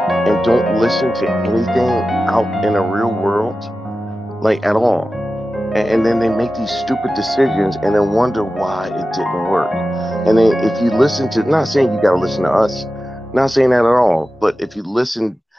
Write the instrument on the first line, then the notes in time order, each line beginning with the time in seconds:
grand piano
Already playing: C4 F#4 G#4 D#5 F5 F#5 G#5 A#5 C6
0.02 D#5
0.07 F2 C#5
0.29 A#4
0.48 G#3 C5
0.66 D#5
0.85 C#4 F4 C#5
1.26 F#2 D#5
1.68 A#3 F5
1.88 G#5
2.09 C#4 D#4 F#5
2.53 G#2 F5
2.98 G#3
3.42 C#4
3.85 G#2
4.29 G#3
4.72 C4 D#4
5.12 C#2 C#5
5.53 G#3 C5
5.72 D#5
5.92 C#4 C#5
6.11 F5
6.29 F4 D#5
6.69 G#4 F5
6.88 F#5
7.08 C#4 G#5
7.27 F5
7.46 D#2 F#5
7.85 G#3 G#5
8.22 C4
8.56 F#4 D#5
8.90 F5
8.96 G#4
9.02 F#5
9.11 G#5
9.19 A#5
9.26 C6
9.31 C4 A#5
9.39 G#5
9.45 F#5
9.53 F5
9.61 D#5
9.71 F2 C#5
10.11 G#3 C5
10.51 C#4 F4 C#5
10.92 G#2 D#5
11.36 A#3
11.75 C4 F4 C5
11.98 D#5
12.12 C#2
12.20 G#3 C#4 F4 C#5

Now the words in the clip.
and don't listen to anything out in the real world like at all? And, and then they make these stupid decisions and then wonder why it didn't work. And then if you listen to not saying you got to listen to us not saying that at all but if you listen